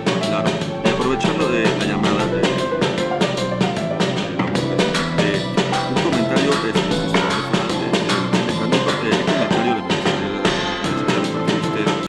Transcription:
Already playing: tonewheel organ F3 A3 C#4 G4, string section A4 C#5 G5
0.06 fingered electric bass B1, grand piano G3 C#4 F4 C#5, snare, closed hi-hat
0.21 fingered electric bass A1, grand piano E5, closed hi-hat
0.46 kick, snare, closed hi-hat
0.61 fingered electric bass G1, kick, closed hi-hat
0.84 fingered electric bass F1, grand piano G3 C#4 F4 C#5, snare, closed hi-hat
1.01 fingered electric bass F1, grand piano A4, closed hi-hat
1.14 grand piano G4
1.24 fingered electric bass G1, grand piano A4, kick, snare, closed hi-hat
1.39 fingered electric bass A1, tonewheel organ D3 F3 C4 E4, grand piano F3 C4 E4 C5, string section D5 E5, kick, closed hi-hat
1.64 fingered electric bass C2, grand piano A4, snare, closed hi-hat
1.80 fingered electric bass D2, closed hi-hat
1.93 grand piano G4
2.03 kick, snare, closed hi-hat
2.18 fingered electric bass B1, grand piano F3 C4 E4 A4, kick, closed hi-hat
2.32 grand piano B4
2.43 fingered electric bass C2, grand piano C5, snare, closed hi-hat
2.58 fingered electric bass G1, grand piano C5, closed hi-hat
2.71 grand piano B4
2.81 fingered electric bass F1, grand piano A4, kick, snare, closed hi-hat
2.97 fingered electric bass G1, tonewheel organ G3 F4, grand piano A3 C4 F4 C5, string section G5, kick, closed hi-hat
3.11 grand piano F5
3.21 fingered electric bass C2, grand piano D5, snare, closed hi-hat
3.37 fingered electric bass B1, grand piano C5, closed hi-hat
3.51 grand piano D5
3.60 grand piano A3 C4 F4 F5, kick, snare, closed hi-hat
3.76 fingered electric bass A1, grand piano E5, kick, closed hi-hat
3.91 grand piano D5
3.99 fingered electric bass C2, snare, closed hi-hat
4.15 fingered electric bass A1, snare
4.39 fingered electric bass B1, mid tom
4.47 floor tom
4.55 fingered electric bass C2, grand piano B3 D4 E4, tonewheel organ B3 E4, string section E5 B5, kick, closed hi-hat, tambourine
4.78 fingered electric bass D2, grand piano B4, snare, closed hi-hat, tambourine
4.94 fingered electric bass E2, clap, closed hi-hat, tambourine
5.18 grand piano D5, kick, snare, closed hi-hat, tambourine
5.33 fingered electric bass B1, kick, closed hi-hat, tambourine
5.57 fingered electric bass C2, snare, closed hi-hat, tambourine
5.72 fingered electric bass F1, grand piano G5, clap, closed hi-hat, tambourine
5.96 fingered electric bass G1, kick, snare, closed hi-hat, tambourine
6.11 fingered electric bass F1, tonewheel organ F3 A4, grand piano G3 A3 E4 E5, string section A5, kick, closed hi-hat, tambourine
6.36 fingered electric bass A1, snare, closed hi-hat, tambourine
6.51 fingered electric bass G1, clap, closed hi-hat, tambourine
6.75 grand piano A4, kick, snare, closed hi-hat, tambourine
6.90 fingered electric bass A1, grand piano G3 C#4 F4 B4, tonewheel organ G3 C#4 F4, string section G5 C#6, kick, closed hi-hat, tambourine
7.14 fingered electric bass C#2, snare, closed hi-hat, tambourine
7.29 fingered electric bass F1, clap, closed hi-hat, tambourine
7.53 fingered electric bass G1, kick, snare, closed hi-hat, tambourine
7.69 fingered electric bass F1, grand piano F3 C4 E4, tonewheel organ F3 C4 D4 A4, string section D5 C6, kick, closed hi-hat, tambourine
7.93 fingered electric bass A1, snare, closed hi-hat, tambourine
8.09 fingered electric bass B1, clap, closed hi-hat, tambourine
8.33 kick, snare, closed hi-hat, tambourine
8.49 fingered electric bass A1, kick, closed hi-hat, tambourine
8.72 fingered electric bass C2, grand piano C5, snare, closed hi-hat, tambourine
8.87 fingered electric bass G1, grand piano D5, clap, closed hi-hat, tambourine
9.11 fingered electric bass F1, kick, snare, closed hi-hat, tambourine
9.27 fingered electric bass G1, tonewheel organ G3 F4, grand piano E5, string section G5 A5, kick, snare, crash
9.41 grand piano D5
9.50 fingered electric bass G1, grand piano A3 C4 F4, kick, snare
9.55 grand piano G5
9.67 grand piano G5
9.90 fingered electric bass G1, kick, snare
10.05 fingered electric bass G1, kick, snare
10.44 fingered electric bass G1, kick, snare, crash
10.84 fingered electric bass C2, grand piano C3 C4 D4 E4 A4, tonewheel organ E3 C4 D4 A4, saxophone section D4 E4 A4, string section D5 E5 A5 C6, kick, closed hi-hat
11.07 fingered electric bass B1, snare, closed hi-hat
11.16 grand piano C4 D4 E4 G4
11.23 fingered electric bass A1, closed hi-hat
11.36 grand piano C4 D4 E4 A4
11.47 kick, snare, closed hi-hat
11.62 fingered electric bass G1, grand piano C4 D4 E4 A4, saxophone section D4 E4 A4, kick, closed hi-hat
11.87 grand piano C4 D4 E4 A4, snare, closed hi-hat
12.02 fingered electric bass G1, closed hi-hat

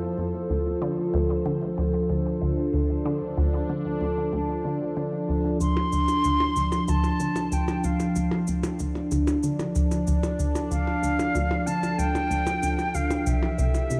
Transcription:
Already playing: analog synth pad F3 E4 A4 C5
0.18 synth arpeggio sound F2
0.50 synth arpeggio sound D2
0.82 synth arpeggio sound D3
1.14 synth arpeggio sound D2
1.46 synth arpeggio sound D3
1.51 analog synth pad D4
1.78 synth arpeggio sound D2
2.10 synth arpeggio sound D2
2.42 synth arpeggio sound D2
2.74 synth arpeggio sound D2
3.05 synth arpeggio sound D3
3.37 synth arpeggio sound D2
3.69 synth arpeggio sound D3
4.01 synth arpeggio sound D2
4.33 synth arpeggio sound D2
4.65 synth arpeggio sound D3
4.97 synth arpeggio sound D3
5.29 synth arpeggio sound D2
5.61 synth arpeggio sound D2, flute C6, shaker
5.77 percussion blips
5.92 synth arpeggio sound D2, shaker
6.08 percussion blips, shaker
6.24 synth arpeggio sound D2, shaker
6.40 percussion blips
6.56 synth arpeggio sound D2, shaker
6.72 percussion blips, shaker
6.88 synth arpeggio sound D2, flute A5, shaker
7.04 percussion blips, shaker
7.20 synth arpeggio sound D3, shaker
7.36 percussion blips, shaker
7.52 synth arpeggio sound D2, flute G5, shaker
7.68 percussion blips, shaker
7.84 synth arpeggio sound D2, flute F5, shaker
8.00 percussion blips, shaker
8.16 synth arpeggio sound D2, shaker
8.31 percussion blips
8.47 synth arpeggio sound D2, analog synth pad D4, shaker
8.63 percussion blips, shaker
8.79 synth arpeggio sound D2, shaker
8.95 percussion blips
9.11 synth arpeggio sound D2, shaker
9.27 percussion blips, shaker
9.43 synth arpeggio sound D3, shaker
9.59 percussion blips, shaker
9.75 synth arpeggio sound D2, shaker
9.91 percussion blips, shaker
10.07 synth arpeggio sound D2, shaker
10.23 percussion blips, shaker
10.39 synth arpeggio sound D2, shaker
10.55 percussion blips, shaker
10.71 synth arpeggio sound D2, flute F5, shaker
10.87 percussion blips
11.03 synth arpeggio sound D2, shaker
11.19 percussion blips, shaker
11.35 synth arpeggio sound D2, shaker
11.51 percussion blips
11.67 synth arpeggio sound D3, flute A5, shaker
11.83 percussion blips, shaker
11.99 synth arpeggio sound D2, flute G5, shaker
12.15 percussion blips, shaker
12.31 synth arpeggio sound D2, shaker
12.47 percussion blips, shaker
12.63 synth arpeggio sound D2, shaker
12.79 percussion blips, shaker
12.95 synth arpeggio sound D2, flute F5, shaker
13.11 percussion blips, shaker
13.26 synth arpeggio sound C2, analog synth pad E3, flute E5, shaker
13.43 percussion blips
13.58 synth arpeggio sound C2, analog synth pad G4, shaker
13.74 percussion blips, shaker
13.90 synth arpeggio sound C3, shaker

